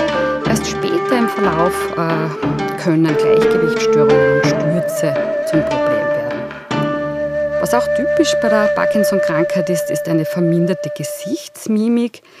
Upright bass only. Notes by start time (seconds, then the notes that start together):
Already playing: D2
0.46 D2
1.44 D2
2.42 D2
3.42 D2
4.45 D2
5.53 D2
6.71 D2